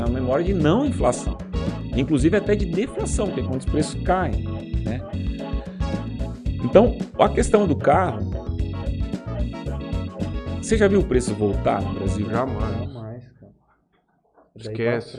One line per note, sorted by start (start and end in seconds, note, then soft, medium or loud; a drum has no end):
0.06 0.28 F#1 loud
0.06 0.61 E3 medium
0.06 0.61 G#3 medium
0.06 0.61 A#3 medium
0.06 0.62 C#4 medium
0.06 muted clean electric guitar stroke soft
0.06 kick loud
0.06 hi-hat pedal medium
0.06 ride medium
0.06 muted conga soft
0.21 0.33 A#3 medium
0.21 0.33 E4 medium
0.21 0.33 G#4 medium
0.21 0.34 C#5 medium
0.33 muted clean electric guitar stroke soft
0.33 ride medium
0.33 muted conga medium
0.47 0.57 A#1 medium
0.47 muted clean electric guitar stroke soft
0.47 kick loud
0.47 snare soft
0.59 0.71 F#1 medium
0.59 muted clean electric guitar stroke soft
0.59 snare loud
0.59 ride medium
0.59 high conga medium
0.74 0.86 A#3 medium
0.74 0.86 E4 medium
0.74 0.86 G#4 medium
0.74 0.88 D#5 medium
0.85 0.98 F#2 loud
0.85 1.32 E3 loud
0.85 1.32 G#3 medium
0.85 1.32 A#3 medium
0.85 1.32 C#4 loud
0.85 muted clean electric guitar stroke soft
0.85 ride medium
0.85 muted conga medium
1.00 muted clean electric guitar stroke soft
1.00 kick medium
1.12 1.33 A#3 medium
1.12 1.34 E4 medium
1.12 1.34 G#4 medium
1.12 1.34 C#5 medium
1.12 ride medium
1.12 muted conga medium
1.27 kick loud
1.39 muted clean electric guitar stroke soft
1.39 muted fingered electric bass stroke medium
1.39 ride medium
1.39 low conga loud
1.53 1.64 E2 loud
1.53 1.99 E3 medium
1.53 1.99 G#3 medium
1.53 1.99 A#3 medium
1.53 1.64 A#3 medium
1.53 1.99 C#4 medium
1.53 1.65 E4 medium
1.53 1.76 G#4 loud
1.53 1.65 G#4 medium
1.53 1.77 A#4 loud
1.53 1.66 C#5 medium
1.53 1.76 C#5 loud
1.53 kick loud
1.53 snare soft
1.65 1.87 A1 medium
1.65 1.86 A#3 medium
1.65 1.80 E4 medium
1.65 1.79 G#4 medium
1.65 1.79 C#5 loud
1.65 snare loud
1.65 ride medium
1.65 high conga medium
1.80 muted clean electric guitar stroke medium
1.80 high conga medium
1.91 2.04 A#1 loud
1.91 2.09 A#3 medium
1.91 2.06 E4 medium
1.91 2.05 G#4 medium
1.91 2.05 C#5 medium
1.91 kick medium
1.91 snare soft
1.91 open hi-hat medium
1.91 ride medium
2.06 muted clean electric guitar stroke medium
2.06 snare soft
2.06 high conga medium
2.18 2.31 F#1 loud
2.18 2.74 E3 medium
2.18 2.74 G#3 medium
2.18 2.75 A#3 medium
2.18 2.27 C4 medium
2.18 muted clean electric guitar stroke soft
2.18 kick loud
2.18 hi-hat pedal medium
2.18 ride medium
2.18 muted conga soft
2.26 2.78 C#4 medium
2.32 2.44 A#3 medium
2.32 2.45 E4 medium
2.32 2.46 G#4 medium
2.32 2.46 C#5 medium
2.32 snare soft
2.46 2.58 A#1 medium
2.46 muted clean electric guitar stroke soft
2.46 ride medium
2.46 muted conga medium
2.60 muted clean electric guitar stroke soft
2.60 kick loud
2.72 muted clean electric guitar stroke soft
2.72 snare loud
2.72 ride medium
2.72 high conga medium
2.87 2.99 A#3 medium
2.87 3.00 E4 medium
2.87 3.00 G#4 medium
2.87 3.01 C#5 medium
2.87 muted fingered electric bass stroke medium
2.99 3.21 C#2 medium
2.99 3.46 E3 loud
2.99 3.46 G#3 medium
2.99 3.46 A#3 medium
2.99 3.46 C#4 loud
2.99 muted clean electric guitar stroke medium
2.99 ride medium
2.99 muted conga medium
3.13 muted clean electric guitar stroke soft
3.13 kick loud
3.13 snare soft
3.26 3.47 A#3 medium
3.26 3.47 E4 medium
3.26 3.48 G#4 medium
3.26 3.48 C#5 loud
3.26 muted fingered electric bass stroke soft
3.26 ride medium
3.26 muted conga medium
3.26 low conga medium
3.40 3.50 F#2 loud
3.53 muted clean electric guitar stroke soft
3.53 ride medium
3.53 low conga medium
3.66 3.77 F#1 loud
3.66 4.12 E3 medium
3.66 4.12 G#3 medium
3.66 4.12 A#3 medium
3.66 3.78 A#3 medium
3.66 4.12 C#4 medium
3.66 3.79 E4 medium
3.66 3.79 G#4 medium
3.66 3.80 C#5 medium
3.66 kick loud
3.66 snare soft
3.79 4.00 A#3 medium
3.79 3.93 E4 medium
3.79 3.93 G#4 loud
3.79 3.92 C#5 medium
3.79 muted fingered electric bass stroke soft
3.79 snare loud
3.79 ride medium
3.79 high conga medium
3.94 4.04 A#1 loud
3.94 muted clean electric guitar stroke medium
3.94 high conga medium
4.05 4.22 A#3 medium
4.05 4.20 E4 medium
4.05 4.20 G#4 medium
4.05 4.19 C#5 medium
4.05 kick medium
4.05 open hi-hat medium
4.05 ride medium
4.20 4.31 F1 medium
4.20 muted clean electric guitar stroke soft
4.20 high conga medium
4.32 4.54 F#1 loud
4.32 4.88 E3 medium
4.32 4.88 G#3 medium
4.32 4.88 A#3 medium
4.32 4.88 E4 medium
4.32 muted clean electric guitar stroke soft
4.32 kick loud
4.32 hi-hat pedal medium
4.32 ride medium
4.32 muted conga soft
4.46 4.58 A#3 medium
4.46 4.58 E4 medium
4.46 4.58 G#4 medium
4.46 4.59 C#5 medium
4.59 muted clean electric guitar stroke soft
4.59 ride medium
4.59 muted conga medium
4.73 4.84 A#1 loud
4.73 muted clean electric guitar stroke soft
4.73 kick loud
4.73 snare soft
4.85 4.98 F#1 loud
4.85 muted clean electric guitar stroke soft
4.85 snare loud
4.85 ride medium
4.85 high conga medium
4.99 5.11 A#3 medium
4.99 5.11 E4 medium
4.99 5.12 G#4 medium
4.99 5.13 D#5 medium
5.12 5.24 F#2 loud
5.12 5.59 E3 medium
5.12 5.59 G#3 medium
5.12 5.59 A#3 medium
5.12 5.59 C#4 loud
5.12 muted clean electric guitar stroke soft
5.12 open hi-hat medium
5.12 ride medium
5.12 muted conga medium
5.27 muted clean electric guitar stroke medium
5.27 kick medium
5.39 5.60 A#3 medium
5.39 5.60 E4 medium
5.39 5.60 G#4 loud
5.39 5.61 C#5 loud
5.39 hi-hat pedal medium
5.39 ride medium
5.39 muted conga medium
5.53 kick loud
5.65 muted clean electric guitar stroke soft
5.65 muted fingered electric bass stroke soft
5.65 ride medium
5.65 low conga medium
5.80 5.90 E2 medium
5.80 6.25 E3 medium
5.80 6.26 G#3 medium
5.80 6.26 A#3 medium
5.80 5.91 A#3 medium
5.80 6.26 C#4 medium
5.80 5.91 E4 medium
5.80 5.98 G#4 loud
5.80 5.92 G#4 medium
5.80 5.97 A#4 loud
5.80 5.92 C#5 medium
5.80 5.97 C#5 loud
5.80 kick loud
5.80 snare soft
5.92 6.14 A1 medium
5.92 6.13 A#3 medium
5.92 6.06 E4 medium
5.92 6.06 G#4 loud
5.92 6.05 C#5 loud
5.92 snare loud
5.92 ride medium
5.92 high conga medium
6.06 muted clean electric guitar stroke medium
6.06 high conga medium
6.18 6.31 A#1 loud
6.18 6.35 A#3 medium
6.18 6.33 E4 medium
6.18 6.32 G#4 medium
6.18 6.32 C#5 medium
6.18 kick medium
6.18 snare soft
6.18 open hi-hat medium
6.18 ride medium
6.33 muted clean electric guitar stroke medium
6.33 snare soft
6.33 high conga medium
6.45 6.57 F#1 loud
6.45 7.01 E3 medium
6.45 7.01 G#3 medium
6.45 7.01 A#3 medium
6.45 7.01 C#4 medium
6.45 muted clean electric guitar stroke soft
6.45 kick loud
6.45 hi-hat pedal medium
6.45 ride medium
6.45 muted conga soft
6.59 6.71 A#3 medium
6.59 6.72 E4 medium
6.59 6.72 G#4 medium
6.59 6.72 C#5 medium
6.59 snare soft
6.72 6.84 A#1 medium
6.72 muted clean electric guitar stroke soft
6.72 ride medium
6.72 muted conga medium
6.87 muted clean electric guitar stroke soft
6.87 kick loud
7.00 muted clean electric guitar stroke soft
7.00 snare loud
7.00 ride medium
7.00 high conga medium
7.14 7.26 A#3 medium
7.14 7.27 E4 medium
7.14 7.27 G#4 medium
7.14 7.27 C#5 medium
7.14 muted fingered electric bass stroke medium
7.25 7.47 C#2 loud
7.25 7.72 E3 loud
7.25 7.73 G#3 medium
7.25 7.73 A#3 medium
7.25 7.73 C#4 loud
7.25 muted clean electric guitar stroke medium
7.25 open hi-hat medium
7.25 ride medium
7.25 muted conga medium
7.40 muted clean electric guitar stroke medium
7.40 kick loud
7.40 snare soft
7.53 7.74 A#3 loud
7.53 7.68 E4 loud
7.53 7.67 G#4 loud
7.53 7.67 C#5 loud
7.53 snare medium
7.53 muted conga medium
7.53 low conga medium
7.66 7.77 F#2 medium
7.66 muted clean electric guitar stroke medium
7.79 7.96 A#3 medium
7.79 7.94 E4 medium
7.79 7.93 G#4 medium
7.79 7.93 C#5 medium
7.79 high tom medium
7.79 low conga medium
7.93 8.03 F#2 loud
7.93 muted clean electric guitar stroke soft
7.93 high tom medium
8.06 8.27 A#3 medium
8.06 8.20 E4 loud
8.06 8.20 G#4 medium
8.06 8.19 C#5 loud
8.06 mid tom medium
8.06 high conga medium
8.20 8.30 F#2 medium
8.20 8.32 D#4 medium
8.20 8.32 F#4 medium
8.20 muted clean electric guitar stroke soft
8.20 high conga medium
8.32 8.50 A#3 medium
8.32 8.47 E4 medium
8.32 8.46 F#4 medium
8.32 8.47 G#4 medium
8.32 8.46 A#4 medium
8.32 8.46 C#5 medium
8.32 floor tom loud
8.46 8.57 F1 medium
8.46 8.72 E4 medium
8.46 8.72 G#4 medium
8.46 muted clean electric guitar stroke soft
8.46 floor tom medium
8.46 high conga medium
8.58 8.81 F#1 loud
8.58 9.14 E3 medium
8.58 9.14 G#3 medium
8.58 9.14 A#3 medium
8.58 9.15 C#4 medium
8.58 muted clean electric guitar stroke soft
8.58 kick loud
8.58 closed hi-hat medium
8.58 muted conga soft
8.73 8.85 A#3 medium
8.73 8.81 C#4 loud
8.73 8.81 E4 medium
8.73 8.85 E4 medium
8.73 8.86 G#4 medium
8.73 8.81 A#4 loud
8.73 8.86 C#5 medium
8.86 8.98 F#1 loud
8.86 muted clean electric guitar stroke soft
8.86 kick loud
8.86 closed hi-hat medium
8.86 muted conga medium
9.00 9.11 C#4 medium
9.00 9.10 E4 medium
9.00 9.11 A4 medium
9.00 muted clean electric guitar stroke soft
9.00 kick loud
9.00 snare soft
9.12 9.25 C#4 medium
9.12 9.24 E4 medium
9.12 9.24 A#4 loud
9.12 muted fingered electric bass stroke soft
9.12 muted clean electric guitar stroke soft
9.12 snare loud
9.12 closed hi-hat medium
9.12 high conga medium
9.26 9.48 A#1 medium
9.26 9.39 A#3 medium
9.26 9.34 C#4 medium
9.26 9.34 E4 medium
9.26 9.39 E4 medium
9.26 9.40 G#4 medium
9.26 9.34 A4 medium
9.26 9.41 D#5 medium
9.38 9.67 E3 medium
9.38 9.67 G#3 medium
9.38 9.67 A#3 medium
9.38 9.67 C#4 medium
9.38 muted clean electric guitar stroke soft
9.38 kick loud
9.38 open hi-hat soft
9.38 muted conga medium
9.53 9.61 C#4 medium
9.53 9.61 E4 medium
9.53 9.61 A#4 loud
9.53 muted clean electric guitar stroke soft
9.66 9.77 C#2 loud
9.66 9.87 A#3 medium
9.66 9.87 E4 medium
9.66 9.87 G#4 medium
9.66 9.87 C#5 medium
9.66 closed hi-hat loud
9.66 muted conga medium
9.80 10.08 E3 loud
9.80 10.08 G#3 loud
9.80 10.08 A#3 loud
9.80 10.08 C#4 loud
9.80 9.90 G#4 medium
9.80 9.90 A#4 medium
9.80 9.90 C#5 medium
9.92 10.04 F#2 loud
9.92 10.01 A#4 medium
9.92 10.01 C#5 medium
9.92 10.01 E5 medium
9.92 muted clean electric guitar stroke soft
9.92 kick medium
9.92 closed hi-hat medium
9.92 low conga medium
10.07 10.18 A#3 medium
10.07 10.19 E4 medium
10.07 10.19 G#4 medium
10.07 10.19 C#5 medium
10.07 snare soft
10.19 10.31 F#1 medium
10.19 10.38 E3 loud
10.19 10.39 G#3 medium
10.19 10.40 A#3 medium
10.19 10.39 A#3 loud
10.19 10.39 D#4 loud
10.19 10.34 E4 medium
10.19 10.33 G#4 medium
10.19 10.32 C#5 medium
10.19 snare loud
10.19 closed hi-hat medium
10.19 high conga medium
10.33 10.54 G#4 loud
10.33 10.54 A#4 medium
10.33 10.55 C#5 loud
10.33 muted clean electric guitar stroke soft
10.33 kick medium
10.33 high conga medium
10.45 10.57 F1 loud
10.45 11.02 E3 medium
10.45 11.02 G#3 medium
10.45 10.62 A#3 medium
10.45 11.02 A#3 medium
10.45 11.02 C#4 loud
10.45 10.60 E4 medium
10.45 10.59 G#4 medium
10.45 10.58 C#5 medium
10.45 snare soft
10.45 open hi-hat medium
10.59 muted clean electric guitar stroke soft
10.59 snare soft
10.72 10.95 F#1 loud
10.72 muted clean electric guitar stroke soft
10.72 kick loud
10.72 closed hi-hat medium
10.72 muted conga soft
10.87 10.99 A#3 medium
10.87 10.99 E4 medium
10.87 11.00 G#4 medium
10.87 11.00 C#5 medium
10.87 snare soft
10.99 11.11 G#4 medium
10.99 11.11 A#4 medium
10.99 11.11 C#5 medium
10.99 muted clean electric guitar stroke soft
10.99 kick loud
10.99 closed hi-hat medium
10.99 muted conga medium
11.14 11.24 C#4 medium
11.14 11.24 E4 medium
11.14 11.24 A4 loud
11.14 muted fingered electric bass stroke medium
11.14 muted clean electric guitar stroke soft
11.14 kick loud
11.26 11.54 E3 medium
11.26 11.54 G#3 medium
11.26 11.54 A#3 medium
11.26 11.35 C#4 medium
11.26 11.54 D#4 medium
11.26 11.35 E4 medium
11.26 11.35 A#4 loud
11.26 muted clean electric guitar stroke soft
11.26 snare loud
11.26 closed hi-hat medium
11.26 high conga medium
11.41 11.53 A#3 medium
11.41 11.53 E4 medium
11.41 11.54 G#4 medium
11.41 11.54 C#5 medium
11.41 muted fingered electric bass stroke medium
11.53 11.65 A#1 medium
11.53 11.75 C#4 loud
11.53 11.75 E4 loud
11.53 11.75 A#4 loud
11.53 muted clean electric guitar stroke soft
11.53 kick loud
11.53 closed hi-hat medium
11.53 muted conga medium
11.66 12.40 E3 medium
11.66 12.40 G#3 medium
11.66 12.40 A#3 medium
11.66 12.41 C#4 loud
11.66 muted clean electric guitar stroke medium
11.66 snare soft
11.79 11.91 F#1 medium
11.79 12.01 A#3 medium
11.79 12.01 E4 medium
11.79 12.01 G#4 medium
11.79 12.01 C#5 medium
11.79 closed hi-hat medium
11.79 muted conga soft
11.94 12.04 G#4 medium
11.94 12.04 A#4 medium
11.94 12.04 C#5 medium
12.06 12.18 F#2 loud
12.06 12.15 A#4 medium
12.06 12.15 C#5 medium
12.06 12.15 E5 medium
12.06 muted clean electric guitar stroke soft
12.06 kick medium
12.06 closed hi-hat medium
12.06 low conga medium
12.21 12.37 A#3 medium
12.21 12.37 E4 medium
12.21 12.37 G#4 medium
12.21 12.36 C#5 medium
12.21 snare soft
12.33 muted fingered electric bass stroke soft
12.33 snare loud
12.33 closed hi-hat medium
12.33 high conga medium
12.47 12.58 F#1 medium
12.47 12.57 G#4 medium
12.47 12.57 A#4 medium
12.47 12.57 C#5 medium
12.47 muted clean electric guitar stroke medium
12.47 high conga medium
12.59 12.85 F#1 medium
12.59 12.85 E3 medium
12.59 12.85 G#3 medium
12.59 12.85 A#3 medium
12.59 12.77 A#3 medium
12.59 12.79 A#3 medium
12.59 12.85 C#4 medium
12.59 12.77 E4 medium
12.59 12.79 G#4 medium
12.59 12.78 G#4 medium
12.59 12.79 C#5 loud
12.59 12.78 C#5 medium
12.59 kick medium
12.59 crash medium
12.59 muted conga medium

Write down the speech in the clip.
É uma memória de não inflação. Inclusive até de deflação, que é quando os preços caem, né? Então, a questão do carro, você já viu o preço voltar no Brasil? Jamais. Jamais, cara. Daí Esquece.